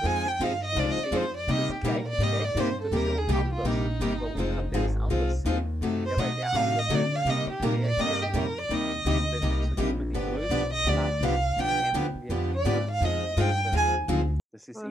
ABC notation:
X:1
M:4/4
L:1/16
Q:"Swing" 1/4=166
K:Cm
V:1 name="Violin"
a2 g2 f2 e2 (3d2 e2 d2 c2 d2 | e2 G2 B2 d2 e2 d2 c2 =A2 | B2 A2 G2 F2 E8- | E4 z12 |
z2 c2 ^d2 ^f2 =f2 d2 =d2 f2 | e2 G2 B2 d2 e2 G2 B2 d2 | e12 z4 | z2 d4 e2 d4 f4 |
g2 z8 d4 f2 | e4 g4 a2 z6 |]
V:2 name="Steel-string acoustic guitar"
[F,CEA]2 z2 [F,CEA] z3 [F,CEA]2 z2 [F,CEA] z3 | [C,G,B,EG]2 z2 [C,G,B,EG] z3 [C,G,B,EG]2 z2 [C,G,B,EG] z3 | [C,G,B,EG]2 z2 [C,G,B,EG] z3 [C,G,B,EG]2 z2 [C,G,B,EG] z3 | [F,CEA]2 z2 [F,CEA] z3 [F,CEA]2 z2 [F,CEA] z3 |
[^F,C^D=A]2 z2 [F,CDA] z3 [F,CDA]2 z2 [F,CDA] z3 | [C,G,B,EG]2 z2 [C,G,B,EG] z3 [C,G,B,EG]2 z2 [C,G,B,EG] z3 | [C,G,B,EG]2 z2 [C,G,B,EG] z3 [C,G,B,EG]2 z2 [C,G,B,EG] z3 | [D,F,=B,DG]2 z2 [D,F,B,DG] z3 [D,F,B,DG]2 z2 [D,F,B,DG] z3 |
[D,F,=B,DG]2 z2 [D,F,B,DG] z3 [D,F,B,DG]2 z2 [D,F,B,DG] z3 | [F,CEA]2 z2 [F,CEA] z3 [F,CEA]2 z2 [F,CEA] z3 |]
V:3 name="Steel-string acoustic guitar"
[F,A,EFc]2 z2 [F,A,EFc] z3 [F,A,EFc]2 z2 [F,A,EFc] z3 | [C,G,B,EG]2 z2 [C,G,B,EG] z3 [C,G,B,EG]2 z2 [C,G,B,EG] z3 | [C,G,B,EG]2 z2 [C,G,B,EG] z3 [C,G,B,EG]2 z2 [C,G,B,EG] z3 | [F,A,EFc]2 z2 [F,A,EFc] z3 [F,A,EFc]2 z2 [F,A,EFc] z3 |
[C,^F,=A,^D^F]2 z2 [C,F,A,DF] z3 [C,F,A,DF]2 z2 [C,F,A,DF] z3 | [C,G,B,EG]2 z2 [C,G,B,EG] z3 [C,G,B,EG]2 z2 [C,G,B,EG] z3 | [C,G,B,EG]2 z2 [C,G,B,EG] z3 [C,G,B,EG]2 z2 [C,G,B,EG] z3 | [D,F,=B,DG]2 z2 [D,F,B,DG] z3 [D,F,B,DG]2 z2 [D,F,B,DG] z3 |
[D,F,=B,DG]2 z2 [D,F,B,DG] z3 [D,F,B,DG]2 z2 [D,F,B,DG] z3 | [F,A,EFc]2 z2 [F,A,EFc] z3 [F,A,EFc]2 z2 [F,A,EFc] z3 |]
V:4 name="Upright bass" clef=bass
F,,4 G,,4 C,,2 z2 F,,4 | C,2 z2 B,,4 A,,4 G,,4 | E,,4 C,,4 B,,,4 G,,,4 | F,,,4 A,,,4 C,,4 E,,4 |
^F,,4 =B,,4 =A,,4 D,4 | C,2 z2 B,,4 G,,4 F,,4 | E,,4 D,,4 C,,4 B,,,4 | G,,,4 =B,,,4 D,,4 C,,4 |
=B,,,4 D,,2 z2 F,,4 A,,4 | F,,4 G,,4 E,,4 D,,4 |]